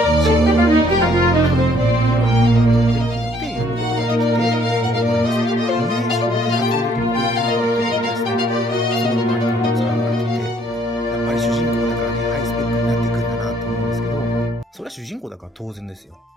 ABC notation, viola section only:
X:1
M:4/4
L:1/16
Q:1/4=135
K:Bb
V:1 name="Viola section"
z2 A2 G F E2 G F F2 E D C2 | C4 B,8 z4 | _G4 B12 | G4 F8 G4 |
F4 B8 G4 | _G4 F4 E4 G2 z2 | [B,F]16- | [B,F]16 |]